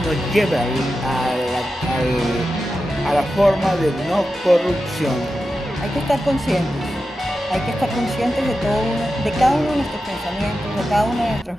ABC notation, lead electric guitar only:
X:1
M:4/4
L:1/16
Q:1/4=84
K:C#m
V:1 name="Lead electric guitar"
z16 | e c B e c B e c B e c B c4 | z8 f c f c f c c2- | c6 z8 z2 |]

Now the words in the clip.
nos lleve a, la, forma de no corrupción? Hay que estar conscientes, hay que estar conscientes de todo uno, de cada uno de nuestros pensamientos, de cada una de nuestras